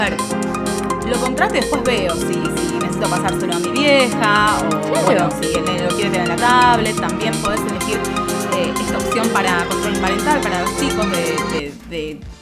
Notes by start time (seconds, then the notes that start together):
Already playing: G#3 C4 F4 G4 C5 C6, riser
0.07 closed hi-hat
0.19 G#3 C4 F4 G4 C5 C6, open hi-hat
0.30 F3 G#3 C4 G4, closed hi-hat
0.43 closed hi-hat
0.54 G#3 C4 F4 G4 D#5 D#6, closed hi-hat
0.66 F3 G#3 C4 G4, open hi-hat
0.78 closed hi-hat
0.90 F3 G#3 C4 F4 G4 C5 C6, closed hi-hat
1.02 closed hi-hat
1.13 F3 G#3 C4 G#4, open hi-hat
1.26 G#3 C4 F4 G4 C5 C6, closed hi-hat
1.38 closed hi-hat
1.49 F3 G#3 C4 G4, closed hi-hat
1.62 A#4, open hi-hat
1.73 G#3 C4 F4 G4 C5 C6, closed hi-hat
1.85 D#3 G3 A#3 C4 D#4 G4 A#4 D#5 D#6, closed hi-hat
1.97 closed hi-hat
2.09 G3 C4 D#4 F4 A#4 D#5 D#6, open hi-hat
2.21 D#3 A#3 C4 F4 G4, closed hi-hat
2.33 closed hi-hat
2.45 G3 C4 D#4 A#4 F5 F6, closed hi-hat
2.56 D#3 A#3 C4 F4 G4, open hi-hat
2.69 closed hi-hat
2.80 D#3 G3 A#3 C4 D#4 G4 A#4 D#5 D#6, closed hi-hat
2.93 closed hi-hat
3.04 D#3 A#3 C4 A#4, open hi-hat
3.16 G3 C4 D#4 A#4 D#5 D#6, closed hi-hat
3.28 F4, closed hi-hat
3.40 D#3 A#3 C4 G4, closed hi-hat
3.52 F4, open hi-hat
3.64 G3 C4 D#4 A#4 D#5 D#6, closed hi-hat
3.75 D#3 G#3 C#4 D#4 G#4 C#5 D#5 D#6, closed hi-hat
3.88 closed hi-hat
4.00 G#3 C#4 D#4 C#5 D#5 D#6, open hi-hat
4.11 D#3 G#3 C#4 G#4, closed hi-hat
4.24 closed hi-hat
4.36 G#3 C#4 D#4 C#5 F5 F6, closed hi-hat
4.47 D#3 G#3 C#4 G#4, open hi-hat
4.59 closed hi-hat
4.71 D#3 G#3 C#4 D#4 G#4 C#5 D#5 D#6, closed hi-hat
4.83 closed hi-hat
4.94 D#3 G#3 C#4 A#4, open hi-hat
5.07 G#3 C#4 D#4 C5 C#5 D#5 D#6, closed hi-hat
5.19 closed hi-hat
5.30 D#3 G#3 C#4 G#4, closed hi-hat
5.43 A#4, open hi-hat
5.54 G#3 C#4 D#4 C#5 D#5 D#6, closed hi-hat
5.66 D#3 G3 A#3 D#4 G4 A#4 D#5 D#6, closed hi-hat
5.78 closed hi-hat
5.90 G3 A#3 D#4 F4 A#4 D#5 D#6, open hi-hat
6.01 D#3 G3 A#3 F4 G4, closed hi-hat
6.14 closed hi-hat
6.26 G3 A#3 D#4 A#4 F5 F6, closed hi-hat
6.37 D#3 G3 A#3 G4, open hi-hat
6.50 F4, closed hi-hat
6.61 D#3 G3 A#3 D#4 G4 A#4 D#5 D#6, closed hi-hat
6.74 closed hi-hat
6.85 open hi-hat
6.97 G3 A#3 D#4 A#4 D#5 D#6, closed hi-hat
7.09 closed hi-hat
7.21 D#3 G3 A#3 G4, closed hi-hat
7.33 open hi-hat
7.45 G3 A#3 D#4 A#4 D#5 D#6, closed hi-hat
7.56 F3 G#3 C4 F4 G4 C5 C6, closed hi-hat, shaker
7.69 closed hi-hat
7.81 G#3 C4 F4 G4 C5 C6, open hi-hat, shaker
7.92 F3 G#3 C4 G4, closed hi-hat, shaker
8.05 closed hi-hat, shaker
8.16 G#3 C4 F4 G4 D#5 D#6, closed hi-hat
8.28 F3 G#3 C4 G4, open hi-hat, shaker
8.40 closed hi-hat, shaker
8.52 F3 G#3 C4 F4 G4 C5 C6, closed hi-hat, shaker
8.64 closed hi-hat
8.76 G#3 C4 F4 G4 C5 C6, open hi-hat, shaker
8.87 F3 G#3 C4 G4 C5, closed hi-hat, shaker
9.00 closed hi-hat, shaker
9.12 G#3 C4 F4 G4 D#5 D#6, closed hi-hat
9.23 F3 G#3 C4 G4 A#4, open hi-hat, shaker
9.35 closed hi-hat, shaker
9.47 F3 G3 C4 F4 G4 C5 C6, closed hi-hat, shaker
9.59 closed hi-hat
9.71 G3 C4 F4 G4 C5 C6, open hi-hat, shaker
9.82 F3 G3 C4 F4 G4, closed hi-hat, shaker
9.95 closed hi-hat, shaker
10.07 G3 C4 F4 G4 D#5 D#6, closed hi-hat
10.18 F3 G3 C4 F4 G4, open hi-hat, shaker
10.31 closed hi-hat, shaker
10.42 F3 G3 C4 F4 G4 C5 C6, closed hi-hat, shaker
10.54 closed hi-hat
10.66 G3 C4 F4 G4 C5 C6, open hi-hat, shaker
10.78 F3 G3 C4 G4, closed hi-hat, shaker
10.90 F4, closed hi-hat, shaker
11.02 G3 C4 F4 G4 D#5 D#6, closed hi-hat
11.13 F3 G3 C4 F4 G4, open hi-hat, shaker
11.26 closed hi-hat, shaker
11.37 F3 G#3 C4 F4 G4 C5 C6, closed hi-hat, shaker
11.50 closed hi-hat